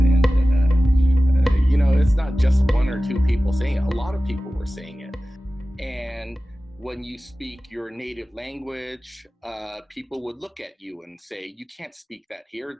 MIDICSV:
0, 0, Header, 1, 4, 480
1, 0, Start_track
1, 0, Tempo, 612245
1, 665, Time_signature, 4, 2, 24, 8
1, 10016, End_track
2, 0, Start_track
2, 0, Title_t, "Ambient pad"
2, 0, Program_c, 0, 92
2, 0, Note_on_c, 0, 46, 79
2, 0, Note_on_c, 0, 53, 79
2, 0, Note_on_c, 0, 60, 91
2, 0, Note_on_c, 0, 62, 82
2, 664, Note_off_c, 0, 46, 0
2, 666, Note_off_c, 0, 53, 0
2, 669, Note_off_c, 0, 62, 0
2, 674, Note_on_c, 0, 48, 77
2, 787, Note_on_c, 0, 55, 83
2, 943, Note_on_c, 0, 63, 83
2, 1742, Note_off_c, 0, 60, 0
2, 4503, Note_on_c, 0, 46, 82
2, 4507, Note_off_c, 0, 63, 0
2, 4509, Note_off_c, 0, 48, 0
2, 4510, Note_off_c, 0, 55, 0
2, 4551, Note_on_c, 0, 53, 92
2, 4898, Note_on_c, 0, 60, 76
2, 5110, Note_on_c, 0, 62, 63
2, 8344, Note_off_c, 0, 46, 0
2, 8346, Note_off_c, 0, 62, 0
2, 8348, Note_off_c, 0, 53, 0
2, 8348, Note_off_c, 0, 60, 0
2, 10016, End_track
3, 0, Start_track
3, 0, Title_t, "Sub bass"
3, 0, Program_c, 1, 38
3, 0, Note_on_c, 1, 34, 89
3, 648, Note_off_c, 1, 34, 0
3, 668, Note_on_c, 1, 36, 94
3, 1607, Note_off_c, 1, 36, 0
3, 1866, Note_on_c, 1, 36, 83
3, 2081, Note_off_c, 1, 36, 0
3, 2108, Note_on_c, 1, 31, 94
3, 2230, Note_off_c, 1, 31, 0
3, 2488, Note_on_c, 1, 36, 87
3, 3419, Note_off_c, 1, 36, 0
3, 3547, Note_on_c, 1, 36, 91
3, 3669, Note_off_c, 1, 36, 0
3, 4266, Note_on_c, 1, 31, 87
3, 4481, Note_off_c, 1, 31, 0
3, 4508, Note_on_c, 1, 34, 95
3, 5447, Note_off_c, 1, 34, 0
3, 5706, Note_on_c, 1, 34, 79
3, 5921, Note_off_c, 1, 34, 0
3, 5947, Note_on_c, 1, 29, 87
3, 6069, Note_off_c, 1, 29, 0
3, 6325, Note_on_c, 1, 34, 88
3, 7258, Note_off_c, 1, 34, 0
3, 7388, Note_on_c, 1, 34, 85
3, 7624, Note_on_c, 1, 29, 75
3, 7636, Note_off_c, 1, 34, 0
3, 7867, Note_on_c, 1, 38, 72
3, 7878, Note_off_c, 1, 29, 0
3, 8326, Note_off_c, 1, 38, 0
3, 10016, End_track
4, 0, Start_track
4, 0, Title_t, "Drums"
4, 188, Note_on_c, 9, 36, 101
4, 189, Note_on_c, 9, 37, 73
4, 266, Note_off_c, 9, 36, 0
4, 267, Note_off_c, 9, 37, 0
4, 668, Note_on_c, 9, 36, 93
4, 746, Note_off_c, 9, 36, 0
4, 1147, Note_on_c, 9, 36, 92
4, 1149, Note_on_c, 9, 37, 66
4, 1226, Note_off_c, 9, 36, 0
4, 1227, Note_off_c, 9, 37, 0
4, 1626, Note_on_c, 9, 36, 95
4, 1705, Note_off_c, 9, 36, 0
4, 2107, Note_on_c, 9, 36, 98
4, 2109, Note_on_c, 9, 37, 69
4, 2185, Note_off_c, 9, 36, 0
4, 2187, Note_off_c, 9, 37, 0
4, 2586, Note_on_c, 9, 36, 93
4, 2665, Note_off_c, 9, 36, 0
4, 3067, Note_on_c, 9, 36, 88
4, 3068, Note_on_c, 9, 37, 67
4, 3145, Note_off_c, 9, 36, 0
4, 3147, Note_off_c, 9, 37, 0
4, 3546, Note_on_c, 9, 36, 93
4, 3625, Note_off_c, 9, 36, 0
4, 4026, Note_on_c, 9, 36, 91
4, 4027, Note_on_c, 9, 37, 66
4, 4105, Note_off_c, 9, 36, 0
4, 4106, Note_off_c, 9, 37, 0
4, 4507, Note_on_c, 9, 36, 87
4, 4585, Note_off_c, 9, 36, 0
4, 4986, Note_on_c, 9, 36, 89
4, 4987, Note_on_c, 9, 37, 65
4, 5065, Note_off_c, 9, 36, 0
4, 5065, Note_off_c, 9, 37, 0
4, 5466, Note_on_c, 9, 36, 88
4, 5545, Note_off_c, 9, 36, 0
4, 5946, Note_on_c, 9, 36, 86
4, 5948, Note_on_c, 9, 37, 67
4, 6025, Note_off_c, 9, 36, 0
4, 6026, Note_off_c, 9, 37, 0
4, 6427, Note_on_c, 9, 36, 92
4, 6505, Note_off_c, 9, 36, 0
4, 6907, Note_on_c, 9, 36, 88
4, 6907, Note_on_c, 9, 37, 65
4, 6985, Note_off_c, 9, 36, 0
4, 6985, Note_off_c, 9, 37, 0
4, 7386, Note_on_c, 9, 36, 90
4, 7465, Note_off_c, 9, 36, 0
4, 7867, Note_on_c, 9, 36, 89
4, 7867, Note_on_c, 9, 37, 66
4, 7945, Note_off_c, 9, 36, 0
4, 7946, Note_off_c, 9, 37, 0
4, 10016, End_track
0, 0, End_of_file